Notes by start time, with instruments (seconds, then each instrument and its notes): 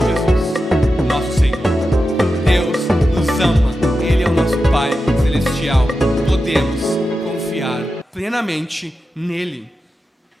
Already playing: string machine E3 A3 B4, tine electric piano A3 E4 F#4 G#4 B4 C#5 F#5 G#5 A5
0.00 log drum bass A1, synth stab G#4 A4 E5, tine electric piano B4 E5, open hi-hat, high bongo, low bongo, shaker
0.17 tine electric piano G#4 C#5, cross-stick, shaker
0.27 tine electric piano A3 D4 E4 F#4 C#5, synth stab F#4 C#5 E5, string machine F#4 C#5, kick, low conga, shaker
0.44 shaker
0.55 cross-stick, open hi-hat, shaker
0.71 log drum bass D2, synth stab F#4 C#5 E5, shaker
0.83 kick, high bongo, low conga, shaker
0.99 log drum bass B1, shaker
1.10 synth stab F#4 C#5 E5, cross-stick, open hi-hat, shaker
1.26 log drum bass C#2, shaker
1.37 kick, low conga, shaker
1.53 cross-stick, shaker
1.64 log drum bass E2, tine electric piano A3 D4 E4 F#4 C#5, synth stab F#4 C#5 E5, open hi-hat, shaker
1.81 low bongo, shaker
1.91 string machine D#3 A3 G4, tine electric piano A3 D#4 F4 G4 C5, kick, high bongo, shaker
2.08 shaker
2.19 log drum bass F2, synth stab G4 A4 D#5, cross-stick, open hi-hat, high bongo, low bongo, shaker
2.35 shaker
2.45 string machine D3 F#4, tine electric piano A3 D4 E4 F#4 B4, synth stab F#4 A4 D5, kick, low conga, shaker
2.62 shaker
2.73 cross-stick, open hi-hat, shaker
2.89 log drum bass E2, synth stab F#4 A4 D5, shaker
3.01 kick, high bongo, low conga, shaker
3.17 log drum bass D2, shaker
3.28 synth stab F#4 A4 D5, cross-stick, open hi-hat, shaker
3.44 log drum bass A1, cross-stick, shaker
3.55 kick, low conga, shaker
3.72 shaker
3.82 log drum bass B1, tine electric piano A3 D4 E4 F#4 B4, synth stab F#4 A4 D5, open hi-hat, shaker
3.99 low bongo, shaker
4.10 kick, high bongo, shaker
4.26 log drum bass E2, cross-stick, shaker
4.36 log drum bass A1, string machine C#3 B3 G#4, tine electric piano A3 C#4 E4 G#4 B4, synth stab G#4 B4 C#5, open hi-hat, high bongo, low bongo, shaker
4.53 cross-stick, shaker
4.64 synth stab G#4 B4 C#5, kick, low conga, shaker
4.80 shaker
4.92 cross-stick, open hi-hat, shaker
5.07 log drum bass A1, synth stab G#4 B4 C#5, shaker
5.19 kick, high bongo, low conga, shaker
5.35 log drum bass F#1, shaker
5.46 synth stab G#4 B4 C#5, cross-stick, open hi-hat, shaker
5.62 log drum bass G#1, shaker
5.73 kick, low conga, shaker
5.90 cross-stick, shaker
6.00 log drum bass A1, tine electric piano A3 C#4 E4 G#4 C#5, synth stab G#4 B4 C#5, open hi-hat, shaker
6.17 low bongo, shaker
6.28 kick, high bongo, shaker
6.44 shaker
6.55 log drum bass B1, synth stab G#4 B4 C#5, cross-stick, open hi-hat, high bongo, low bongo, shaker
6.71 shaker
6.82 string machine E3 A3, tine electric piano A3 E4 F#4 G#4 C#5